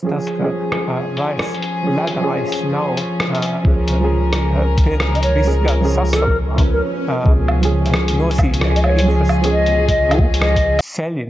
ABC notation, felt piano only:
X:1
M:4/4
L:1/16
Q:"Swing 16ths" 1/4=133
K:Dbmix
V:1 name="Felt piano"
[F,DA]3 [F,DA] z12 | [F,DA]3 [F,DA] z12 | [F,DA]3 [F,DA] z12 | [F,DA]3 [F,DA] z6 [F,Dc]2 z4 |
[F,DA]3 [F,DA] z12 | [F,DA]3 [F,DA] z12 |]